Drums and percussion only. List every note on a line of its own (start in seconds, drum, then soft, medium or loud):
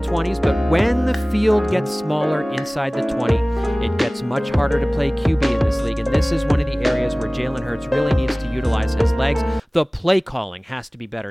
0.07 closed hi-hat medium
0.16 closed hi-hat medium
0.25 closed hi-hat medium
0.34 closed hi-hat medium
0.43 kick medium
0.43 closed hi-hat medium
0.79 kick medium
0.79 closed hi-hat medium
1.14 finger snap loud
1.14 closed hi-hat medium
1.50 closed hi-hat soft
1.68 closed hi-hat medium
1.86 closed hi-hat medium
2.58 finger snap loud
2.58 closed hi-hat medium
2.93 closed hi-hat soft
3.02 closed hi-hat soft
3.11 closed hi-hat medium
3.20 closed hi-hat medium
3.29 kick loud
3.29 closed hi-hat medium
3.65 closed hi-hat medium
4.00 snare loud
4.00 closed hi-hat medium
4.36 closed hi-hat medium
4.54 kick medium
4.72 closed hi-hat medium
5.25 kick medium
5.43 snare loud
5.43 closed hi-hat medium
5.61 kick medium
5.79 closed hi-hat medium
5.79 open hi-hat medium
5.88 closed hi-hat medium
5.97 closed hi-hat medium
6.06 closed hi-hat medium
6.14 kick loud
6.14 closed hi-hat medium
6.50 kick medium
6.50 closed hi-hat medium
6.86 snare loud
6.86 closed hi-hat medium
7.22 closed hi-hat medium
7.58 closed hi-hat medium
8.11 kick medium
8.29 snare loud
8.29 closed hi-hat medium
8.65 closed hi-hat medium
8.65 open hi-hat medium
8.74 closed hi-hat medium
8.83 closed hi-hat medium
8.91 closed hi-hat medium
9.00 kick loud
9.00 closed hi-hat medium
9.36 closed hi-hat medium